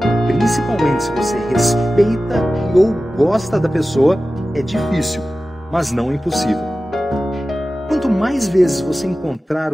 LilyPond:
<<
  \new Staff \with { instrumentName = "Felt piano" } { \time 3/4 \key ees \minor \tempo 4 = 78 << { f''8 aes''8 bes''8 aes''8 f''4 | ees''2~ ees''8 r8 | ees''2 ges''8. f''16~ | f''8 ees''8 des''4. r8 | } \\ { <f' aes'>8 aes'8 bes'8 aes'8 <f' aes' d''>4 | <ees' ges' bes'>2~ <ees' ges' bes'>8 r8 | <ges' bes'>2 <bes' ees''>8. <aes' des''>16~ | <aes' des''>4 <f' aes'>4. r8 | } >> }
  \new Staff \with { instrumentName = "Felt piano" } { \clef bass \time 3/4 \key ees \minor <bes,, bes,>8 f8 ees'8 aes8 <bes,, bes,>8 f8 | <ees,, ees,>8 bes,8 ges8 ees8 bes8 ges8 | ees,2 <ges bes ees'>4 | des,2 <f aes des'>4 | }
>>